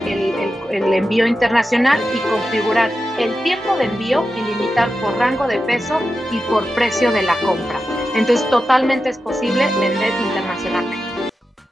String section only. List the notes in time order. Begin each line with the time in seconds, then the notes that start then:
Already playing: A3 D4 F4
1.92 E4 F4 C5
2.40 C4 E4 A4
2.87 C4 E4 A4
3.16 C4 E4 G4
3.62 A4
3.80 A#3 G4
4.27 F4 G4 A#4
4.74 F4 G4 C5
5.71 C4 E4 A4
6.17 E4 A4 C5
6.64 G4 A4 D5
7.58 D#4 F#4 C5
9.47 F4 C5
9.93 D4 F4 A#4
10.33 G4
10.40 A#3 D4 F4
10.88 F4
11.17 C4 F4 A4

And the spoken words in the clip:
el, envío internacional y configurar el tiempo de envío y limitar por rango de peso y por precio de la compra. Entonces, totalmente es posible vender internacionalmente.